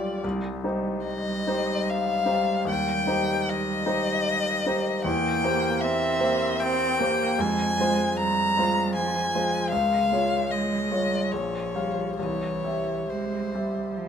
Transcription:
Already playing: cello G3, grand piano F4 G4 D5, violin D5
0.24 grand piano C2, cello G3
0.64 grand piano D#4 G4 C5
1.06 violin D#5
1.47 grand piano D#4 G4 C5
1.89 violin F5
2.26 grand piano D#4 G4 C5
2.65 grand piano D#2
2.69 violin G5
3.07 grand piano D#4 G4 C5
3.49 violin D#5
3.86 grand piano D#4 G4 C5
4.66 grand piano D#4 G4 C5
5.04 grand piano E2, cello A#3, violin G5
5.44 grand piano A#3 G4 C5
5.80 cello C4, violin E5
6.20 grand piano A#3 G4 C5
6.60 cello C4, violin G5
7.00 cello A#3, grand piano A#3 G4 C5
7.39 grand piano F2, cello G#3, violin G#5
7.77 cello G#3, grand piano G#3 F4
7.81 grand piano C5
8.17 cello G3, violin A#5
8.57 grand piano G#3 F4 C5
8.93 cello F3, violin G#5
9.33 cello F3, grand piano G#3 F4 C5
9.71 grand piano C#2, cello G#3, violin F5
10.11 grand piano G#3 F4 C#5
10.51 cello G#3, violin D#5
10.91 cello G3, grand piano G#3 F4 C#5
11.31 grand piano A#1, cello F3, violin C#5
11.74 grand piano G3 G4 F5
12.18 grand piano C2, cello E3, violin C#5
12.64 grand piano G3 G4 E5
13.09 cello G#3, violin C5
13.54 cello G3, grand piano G3 G4 E5
13.97 cello F3

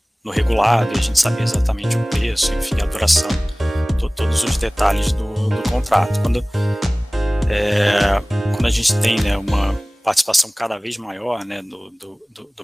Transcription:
0.36 sub bass A#1, grand piano C#4 F4 A#4 C5, kick, closed hi-hat
0.66 sub bass A#2, open hi-hat
0.81 grand piano C#4 F4 A#4 C5
0.95 sub bass A#1, kick, snare, clap, closed hi-hat
1.24 sub bass A#2, grand piano C#4 F4 A#4 C5, open hi-hat
1.39 sub bass A#2
1.54 sub bass A#1, kick, closed hi-hat
1.83 sub bass A#2, grand piano C#4 F4 A#4 C5, open hi-hat
2.12 sub bass A#1, kick, snare, clap, closed hi-hat
2.42 sub bass D1, grand piano C#4 F4 A#4 C5, open hi-hat
2.71 sub bass D#1, grand piano D#4 G4 A#4 C#5, kick, closed hi-hat
3.01 sub bass D#2, open hi-hat
3.16 grand piano D#4 G4 A#4 D#5
3.30 sub bass D#1, kick, snare, clap, closed hi-hat
3.60 sub bass D#2, grand piano D#4 G4 A#4 C#5, open hi-hat
3.75 sub bass D#2
3.89 sub bass D#1, kick, closed hi-hat
4.18 sub bass D#2, grand piano D#4 G4 A#4 C#5, open hi-hat
4.47 sub bass D#1, kick, snare, clap, closed hi-hat
4.77 sub bass G#1, grand piano D#4 G#4 A#4 C5, open hi-hat
5.07 kick, closed hi-hat
5.36 sub bass G#2, open hi-hat
5.51 grand piano D#4 G#4 A#4 C5
5.65 sub bass G#1, kick, snare, clap, closed hi-hat
5.95 sub bass G#2, grand piano D#4 G#4 A#4 D#5, open hi-hat
6.10 sub bass G#2
6.24 sub bass G#1, kick, closed hi-hat
6.54 sub bass G#2, grand piano D#4 G#4 A#4 C5, open hi-hat
6.83 sub bass A#1, kick, snare, clap, closed hi-hat
7.13 sub bass G#1, grand piano D#4 F4 G#4 C5, open hi-hat
7.42 kick, closed hi-hat
7.71 sub bass G#2, open hi-hat
7.86 grand piano D#4 F4 G#4 C5
8.01 sub bass G#1, kick, snare, clap, closed hi-hat
8.30 sub bass G#2, grand piano D#4 F4 G#4 C5, open hi-hat
8.45 sub bass G#2
8.60 sub bass G#1, kick, closed hi-hat
8.89 sub bass G#2, grand piano D#4 F4 G#4 C5, open hi-hat
9.18 sub bass G#1, kick, snare, clap, closed hi-hat
9.48 sub bass A#1, grand piano C#4 F4 A#4 C5, kick, crash

